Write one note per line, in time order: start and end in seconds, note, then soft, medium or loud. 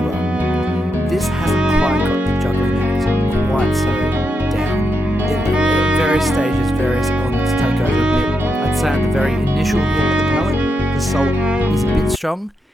0.00 0.12 F#3 medium
0.00 0.40 F#3 medium
0.00 0.93 G#3 medium
0.00 0.12 B3 loud
0.00 0.12 B3 medium
0.00 0.93 B3 medium
0.00 1.48 B3 medium
0.00 0.38 D#4 medium
0.00 0.66 D#4 medium
0.00 1.48 D#4 medium
0.00 1.47 G#4 medium
0.00 1.48 D#5 loud
0.13 0.35 F2 medium
0.13 0.66 F#3 medium
0.13 0.89 B3 loud
0.13 1.19 B3 medium
0.39 0.62 D#2 medium
0.39 1.47 F#3 medium
0.39 1.20 D#4 medium
0.67 0.89 F2 medium
0.67 1.45 F#3 medium
0.67 1.52 D#4 medium
0.93 1.15 D#2 medium
0.93 1.99 G#3 medium
0.93 1.24 G#3 medium
0.93 1.52 B3 medium
1.20 1.42 F1 loud
1.20 1.52 B3 medium
1.20 1.53 D#4 medium
1.20 2.05 D#4 loud
1.45 1.80 F#1 loud
1.45 3.33 F#3 medium
1.45 2.54 F#3 medium
1.45 1.67 A#3 medium
1.45 1.67 C#4 medium
1.45 1.67 F#4 medium
1.45 1.68 G#4 medium
1.45 3.59 G#4 medium
1.45 1.68 C#5 medium
1.72 2.56 A#3 medium
1.72 2.25 C#4 medium
1.72 2.56 C#4 medium
1.72 2.56 F#4 medium
1.72 2.56 G#4 medium
1.72 2.57 C#5 medium
1.87 2.09 F1 medium
1.99 3.05 A#3 medium
1.99 3.07 G#4 medium
2.03 2.55 C#4 medium
2.26 3.02 F#1 medium
2.26 2.79 C#4 medium
2.26 3.62 F#4 medium
2.53 3.31 F#3 medium
2.53 3.39 A#3 medium
2.53 2.84 C#4 medium
2.81 3.10 A#3 medium
2.81 3.39 C#4 medium
2.81 3.40 C#4 medium
3.06 3.28 G#1 loud
3.06 3.63 G#3 medium
3.06 3.39 A#3 medium
3.06 4.12 G#4 medium
3.32 3.54 F#1 medium
3.32 3.60 D#3 medium
3.32 3.58 F#3 medium
3.32 3.77 B3 medium
3.32 3.77 D#4 medium
3.32 3.77 F#4 medium
3.32 3.77 G#4 medium
3.32 3.78 D#5 medium
3.58 3.93 F#1 loud
3.58 5.45 D#3 medium
3.58 4.66 F#3 medium
3.58 4.17 D#4 medium
3.58 5.52 G#4 medium
3.85 4.69 B3 medium
3.85 4.68 D#4 medium
3.85 4.39 D#4 medium
3.85 4.69 F#4 medium
3.85 4.69 G#4 medium
3.85 4.69 D#5 medium
4.01 4.23 F1 medium
4.12 5.18 G#3 medium
4.12 4.59 C#4 medium
4.12 5.19 F#4 medium
4.40 5.43 F#1 medium
4.40 4.93 D#4 medium
4.40 6.52 D#4 medium
4.57 4.73 D#4 medium
4.66 5.45 F#3 medium
4.66 5.52 G#3 medium
4.71 4.96 G#3 medium
4.92 5.52 B3 medium
4.92 5.99 D#4 medium
4.97 5.26 G#3 medium
5.19 5.52 G#3 medium
5.19 6.26 F#4 medium
5.24 5.49 A#3 medium
5.46 6.02 F#1 loud
5.46 5.72 D#3 medium
5.46 5.71 F#3 medium
5.46 5.90 C#4 medium
5.46 5.90 D#4 medium
5.46 5.90 F#4 medium
5.46 5.90 A#4 medium
5.46 5.91 D#5 medium
5.52 6.32 D#4 loud
5.71 7.85 D#3 medium
5.71 6.78 F#3 medium
5.71 7.59 A#4 medium
5.99 6.82 C#4 medium
5.99 6.52 C#4 medium
5.99 6.82 D#4 medium
5.99 6.82 F#4 medium
5.99 6.82 A#4 medium
5.99 6.83 D#5 medium
6.14 6.36 F1 medium
6.26 7.31 A#3 medium
6.26 7.33 F#4 medium
6.31 6.82 C#4 loud
6.52 7.29 F#1 medium
6.52 7.06 C#4 medium
6.52 8.66 D#4 medium
6.79 7.87 F#3 medium
6.79 7.59 A#3 medium
6.84 7.32 C#4 loud
7.05 7.91 C#4 medium
7.05 7.93 C#4 medium
7.32 7.54 G#1 medium
7.32 7.92 A#3 medium
7.32 7.84 C#4 loud
7.32 8.39 F#4 medium
7.59 7.81 A#1 medium
7.59 7.92 A#3 medium
7.59 7.87 A#4 medium
7.83 8.20 F#1 loud
7.83 10.00 D#3 medium
7.83 8.93 F#3 medium
7.83 8.06 B3 medium
7.83 8.06 D#4 medium
7.83 8.07 F#4 medium
7.83 8.07 G#4 medium
7.83 8.07 D#5 medium
7.88 8.38 D#4 loud
7.88 9.72 G#4 medium
8.12 8.95 B3 medium
8.12 8.95 D#4 medium
8.12 8.66 D#4 medium
8.12 8.95 F#4 medium
8.12 8.96 G#4 medium
8.12 8.96 D#5 medium
8.27 8.50 F#1 medium
8.40 9.46 G#3 medium
8.40 8.99 B3 medium
8.40 9.47 F#4 medium
8.65 9.69 F#1 loud
8.65 10.06 D#4 medium
8.65 9.20 D#4 medium
8.93 10.00 F#3 medium
8.93 9.73 G#3 medium
8.93 9.10 G#3 medium
9.11 9.25 G#3 medium
9.19 10.05 B3 medium
9.19 10.06 D#4 medium
9.24 9.38 A#3 medium
9.37 9.48 G#3 medium
9.47 10.52 G#3 medium
9.47 10.53 F#4 medium
9.51 9.79 G#3 loud
9.72 9.95 F1 medium
9.72 11.06 G#3 medium
9.72 10.01 G#4 medium
9.77 10.55 D#4 loud
9.98 10.33 F#1 loud
9.98 11.87 F#3 medium
9.98 11.06 F#3 medium
9.98 10.20 A#3 medium
9.98 10.20 C#4 medium
9.98 10.21 F#4 medium
9.98 10.21 G#4 medium
9.98 12.14 G#4 medium
9.98 10.21 C#5 medium
10.24 11.08 A#3 medium
10.24 11.08 C#4 medium
10.24 10.79 C#4 medium
10.24 11.09 F#4 medium
10.24 11.09 C#5 medium
10.41 10.63 F1 medium
10.52 11.58 A#3 medium
10.52 11.61 G#4 medium
10.57 11.05 C#4 medium
10.79 11.56 F#1 medium
10.79 11.32 C#4 medium
10.79 12.15 F#4 medium
11.06 11.88 F#3 medium
11.06 11.93 A#3 medium
11.11 11.34 C#4 medium
11.33 11.67 A#3 loud
11.33 11.93 C#4 medium
11.59 11.82 G#1 medium
11.59 11.92 A#3 medium
11.59 12.15 G#4 medium
11.66 12.15 G#3 medium
11.85 12.08 F#1 medium
11.85 12.14 D#3 medium
11.85 12.13 F#3 medium
11.85 12.15 B3 medium
11.85 12.15 D#4 medium
11.85 12.15 F#4 medium
11.85 12.15 G#4 medium
11.85 12.15 D#5 medium